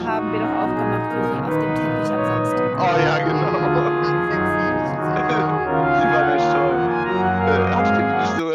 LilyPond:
<<
  \new Staff \with { instrumentName = "Pipe organ" } { \time 4/4 \key ees \minor \tempo 4 = 86 << { ges'4 aes'8 bes'8 ces''4 des''8 ces''8 | bes'8 aes'2~ aes'8 ges'16 aes'16 bes'16 aes'16 | bes'16 f''16 aes''16 ges''16 f''8 ges''16 aes''16 bes''16 ges''16 f''16 ees''16 f''8 ges''16 aes''16 | } \\ { ees'2 ees'2 | f'8 ges'8 f'4 ees'4 r4 | f'2 ges'8 bes'8 aes'4 | } >> }
  \new Staff \with { instrumentName = "Pipe organ" } { \clef bass \time 4/4 \key ees \minor << { r1 | r1 | des'4 bes2 c'8 bes8 | } \\ { r16 <bes,, bes,>16 <des, des>16 <ces, ces>16 <bes,, bes,>8 <ces, ces>16 <des, des>16 <ees, ees>16 <ces, ces>16 <bes,, bes,>16 <aes,, aes,>16 <bes,, bes,>8 <ces, ces>16 <des, des>16 | <d, d>8 <ees, ees>16 <f, f>16 <d, d>8 <ees, ees>16 <f, f>16 <ges, ges>8 <ces, ces>16 <des, des>16 <ees, ees>4 | <des, des>4 <ees, ees>8 <f, f>8 <ges, ges>4 <aes, aes>8 <ges, ges>8 | } >> }
>>